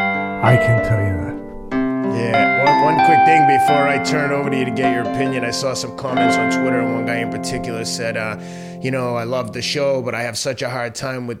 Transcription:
Already playing: nylon-string guitar G2, handbells F5
0.14 nylon-string guitar D3
0.46 nylon-string guitar A#3, handbells E5
0.77 nylon-string guitar D4
1.71 nylon-string guitar C3
2.03 nylon-string guitar G3
2.34 nylon-string guitar C4, handbells F5
2.67 nylon-string guitar E4, handbells A5
2.99 handbells G5
3.68 nylon-string guitar F2, handbells F5
4.06 nylon-string guitar C3
4.43 nylon-string guitar A3
4.83 nylon-string guitar C4 F5
5.05 nylon-string guitar D5
5.26 nylon-string guitar C5
6.08 nylon-string guitar F2
6.12 nylon-string guitar C3
6.17 nylon-string guitar F3, handbells F5
6.21 nylon-string guitar C4 A4
6.29 nylon-string guitar C5

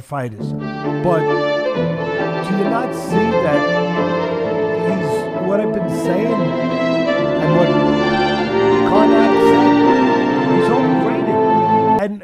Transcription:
0.39 cello section D2, double bass section D2, harp D3
0.62 harp A3, violin section G4
0.85 viola section D4 F4, harp F4, violin section A4 A5
1.08 violin section A4, harp A4
1.29 viola section D4 F4, harp D5, violin section D5 A5
1.52 harp A4
1.65 violin section C5
1.75 double bass section E1, cello section E2, harp E3, violin section B4
1.97 harp C#4, violin section A4
2.19 viola section C#4 E4, harp E4, violin section G4 G5
2.42 harp G4
2.64 viola section C#4 E4, harp C#5, violin section G5
2.86 harp G4
3.09 double bass section F1, cello section F2, harp F3, violin section A4
3.32 harp D4, violin section C5
3.53 viola section D4, harp F4, violin section D5 F5
3.76 violin section A4, harp D5
3.98 double bass section G1, cello section G2, harp G2, viola section D4 E4, violin section C5 E5
4.21 harp E4 E5, violin section A#4
4.44 double bass section A1, harp A2, cello section A2, violin section A4
4.67 harp E3
4.89 cello section D2, viola section C#4 E4, harp C#4, violin section E5
5.12 cello section E2, harp E4
5.35 cello section E2, viola section C#4 E4, harp E5, violin section E5
5.57 cello section A2, harp E4
5.80 double bass section E1, cello section E2, harp E3, viola section C4 E4, violin section E5
6.03 harp C4, violin section A#4
6.26 harp E4, violin section C5
6.49 violin section C5, harp E5
6.72 harp C5, violin section E5
6.95 harp E5
7.07 violin section D5
7.16 double bass section D2, cello section D2, harp D3, viola section D4 F4, violin section A5
7.39 harp A3, violin section C5
7.61 harp D4, violin section D5
7.84 harp A4, violin section D5
8.06 harp F5, violin section G5
8.29 harp A4
8.41 violin section F5
8.50 double bass section A#1, harp A#2, cello section A#2, viola section D4 G4, violin section A#5
8.71 harp A#3, violin section F4
8.94 viola section D4 G4, harp D4, violin section G4 A#5
9.17 harp G4, violin section G4
9.38 viola section D4 G4, violin section A#4 A#5
9.62 violin section G4, harp G4
9.84 double bass section C2, cello section C3, harp C3, viola section C4 F4, violin section A#4 A5
10.09 harp A3
10.32 cello section D3, harp C4, viola section C4 F4, violin section A4 A5
10.55 cello section E3, harp F4
10.78 double bass section C2, harp C3, cello section E3, viola section C4 E4, violin section G5
11.01 cello section A3, harp G4 E5
11.05 harp F2
11.10 harp C4
11.15 harp F4
11.19 harp C5
11.24 double bass section A1, cello section A2, viola section A3, violin section A4, flute A5

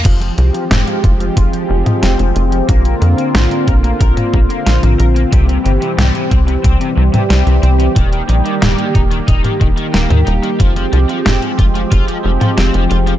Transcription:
0.05 analog synth bass F1, overdriven electric guitar F3, analog synth pad F3 G#3 C4 G4, kick, closed hi-hat, crash
0.21 overdriven electric guitar F3, closed hi-hat
0.38 analog synth bass C2, overdriven electric guitar F3, closed hi-hat
0.54 overdriven electric guitar F3, closed hi-hat
0.71 analog synth bass F1, overdriven electric guitar C4, snare, closed hi-hat, mid tom
0.87 overdriven electric guitar F3, closed hi-hat
1.04 analog synth bass F1, overdriven electric guitar F4, kick, closed hi-hat
1.20 overdriven electric guitar F3, closed hi-hat
1.37 analog synth bass F1, overdriven electric guitar F4, kick, closed hi-hat
1.53 overdriven electric guitar F3, closed hi-hat
1.70 analog synth bass F1, overdriven electric guitar F3
1.86 overdriven electric guitar F3, closed hi-hat, mid tom
2.03 analog synth bass F1, overdriven electric guitar C4, snare, closed hi-hat
2.19 analog synth bass F1, overdriven electric guitar F3, closed hi-hat
2.36 analog synth bass F1, overdriven electric guitar F4, closed hi-hat
2.52 overdriven electric guitar F3, closed hi-hat
2.69 analog synth bass A#1, analog synth pad D3 A#3 F4, overdriven electric guitar A#3, kick, closed hi-hat
2.85 overdriven electric guitar A#3, closed hi-hat
3.02 analog synth bass F2, overdriven electric guitar A#3, closed hi-hat
3.18 overdriven electric guitar A#3, closed hi-hat
3.35 analog synth bass A#1, overdriven electric guitar F4, snare, closed hi-hat, mid tom
3.51 overdriven electric guitar A#3, closed hi-hat
3.68 analog synth bass A#1, overdriven electric guitar A#4, kick, closed hi-hat
3.84 overdriven electric guitar A#3, closed hi-hat
4.01 analog synth bass A#1, overdriven electric guitar A#4, kick, closed hi-hat
4.17 overdriven electric guitar A#3, closed hi-hat, mid tom
4.34 analog synth bass A#1, overdriven electric guitar A#3, kick
4.50 overdriven electric guitar A#3, closed hi-hat
4.66 analog synth bass A#1, overdriven electric guitar F4, snare, closed hi-hat
4.83 analog synth bass A#1, overdriven electric guitar A#3, closed hi-hat, mid tom
4.99 analog synth bass A#1, overdriven electric guitar A#4, closed hi-hat
5.16 overdriven electric guitar A#3, closed hi-hat
5.32 analog synth bass C2, overdriven electric guitar C3, analog synth pad E3 G3 G4, kick, closed hi-hat
5.49 overdriven electric guitar C3, closed hi-hat
5.65 analog synth bass G1, overdriven electric guitar C3, closed hi-hat
5.82 overdriven electric guitar C3, closed hi-hat
5.98 analog synth bass C2, overdriven electric guitar G3, snare, closed hi-hat, mid tom
6.15 overdriven electric guitar C3, closed hi-hat
6.31 analog synth bass C2, overdriven electric guitar C4, kick, closed hi-hat
6.48 overdriven electric guitar C3, closed hi-hat
6.64 analog synth bass C2, overdriven electric guitar C4, kick, closed hi-hat
6.81 overdriven electric guitar C3, closed hi-hat
6.97 analog synth bass C2, overdriven electric guitar C3
7.14 overdriven electric guitar C3, closed hi-hat, mid tom
7.30 analog synth bass C2, overdriven electric guitar G3, snare, closed hi-hat
7.46 analog synth bass C2, overdriven electric guitar C3, closed hi-hat
7.63 analog synth bass C2, overdriven electric guitar C4, closed hi-hat
7.80 overdriven electric guitar C3, closed hi-hat
7.96 analog synth bass D#1, analog synth pad D#3 A#3, overdriven electric guitar D#3, kick, closed hi-hat
8.13 overdriven electric guitar D#3, closed hi-hat
8.29 analog synth bass A#1, overdriven electric guitar D#3, closed hi-hat
8.46 overdriven electric guitar D#3, closed hi-hat
8.62 analog synth bass D#1, overdriven electric guitar A#3, snare, closed hi-hat, mid tom
8.78 overdriven electric guitar D#3, closed hi-hat
8.95 analog synth bass D#1, overdriven electric guitar D#4, kick, closed hi-hat
9.11 overdriven electric guitar D#3, closed hi-hat
9.28 analog synth bass D#1, overdriven electric guitar D#4, kick, closed hi-hat
9.44 overdriven electric guitar D#3, closed hi-hat, mid tom
9.61 analog synth bass D#1, overdriven electric guitar D#3, kick, closed hi-hat
9.77 overdriven electric guitar D#3, closed hi-hat
9.94 analog synth bass D#1, overdriven electric guitar A#3, snare, closed hi-hat
10.10 analog synth bass D#2, overdriven electric guitar D#3, closed hi-hat, mid tom
10.27 analog synth bass D#1, overdriven electric guitar D#4, closed hi-hat
10.43 overdriven electric guitar D#3, closed hi-hat
10.60 analog synth bass F1, analog synth pad F3 G#3 C4, overdriven electric guitar F3, kick, closed hi-hat
10.76 overdriven electric guitar F3, closed hi-hat
10.93 analog synth bass C2, overdriven electric guitar F3, closed hi-hat
11.09 overdriven electric guitar F3, closed hi-hat
11.26 analog synth bass F1, overdriven electric guitar C4, snare, closed hi-hat, mid tom
11.42 overdriven electric guitar F3, closed hi-hat
11.59 analog synth bass F1, overdriven electric guitar F4, kick, closed hi-hat
11.75 overdriven electric guitar F3, closed hi-hat
11.92 analog synth bass F1, overdriven electric guitar F4, kick, closed hi-hat
12.08 overdriven electric guitar F3, closed hi-hat
12.25 analog synth bass F1, overdriven electric guitar F3
12.41 overdriven electric guitar F3, closed hi-hat, mid tom
12.57 analog synth bass F1, overdriven electric guitar C4, snare, closed hi-hat
12.74 analog synth bass F1, overdriven electric guitar F3, closed hi-hat
12.91 analog synth bass F1, overdriven electric guitar F4, closed hi-hat
13.07 overdriven electric guitar F3, closed hi-hat

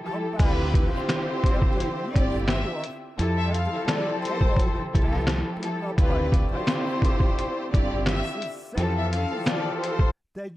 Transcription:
0.03 string section F3 E4 G4 A4
0.38 fingered electric bass D2, string section D3 C4 E4 F4 G4, trumpet section C4 G4, violin section B4, kick, closed hi-hat, crash
0.74 kick, closed hi-hat
0.93 string section D3 C4 E4 F4 G4, violin section C5
1.09 snare, closed hi-hat
1.44 kick, closed hi-hat
1.62 kick
1.80 closed hi-hat
2.12 fingered electric bass G1, string section D3 C4 E4 F4 G4, violin section D5, kick
2.16 closed hi-hat
2.48 violin section E5, snare, closed hi-hat
2.84 closed hi-hat
3.18 fingered electric bass F2, string section F3 E4 G4 A4, trumpet section C4 A4, closed hi-hat
3.38 violin section E5
3.53 violin section F5, closed hi-hat
3.71 string section F3 E4 G4 A4
3.88 violin section D5, snare, closed hi-hat
4.23 violin section C5, closed hi-hat
4.41 kick
4.57 kick, closed hi-hat
4.92 fingered electric bass C2, string section F3 E4 G4 A4, kick, closed hi-hat
5.13 snare
5.27 snare, closed hi-hat
5.61 string section F3 E4 G4 A4, closed hi-hat
5.96 fingered electric bass D2, string section D3 C4 E4 F4 G4, trumpet section A3 G4 D5, violin section B4, kick, closed hi-hat
6.32 kick, closed hi-hat
6.52 string section D3 C4 E4 F4 G4, violin section C5
6.67 snare, closed hi-hat
7.02 kick, closed hi-hat
7.20 kick
7.39 closed hi-hat
7.70 string section D3 C4 E4 F4 G4, violin section D5, kick
7.74 fingered electric bass G1, closed hi-hat
8.06 violin section E5, snare, closed hi-hat
8.42 closed hi-hat
8.76 fingered electric bass F2, string section E3 F3 G4 A4, trumpet section C4 A4 F5, closed hi-hat
8.97 violin section E5
9.12 violin section F5, closed hi-hat
9.29 string section E3 F3 G4 A4
9.46 violin section D5, snare, closed hi-hat
9.81 violin section C5, closed hi-hat
9.99 kick

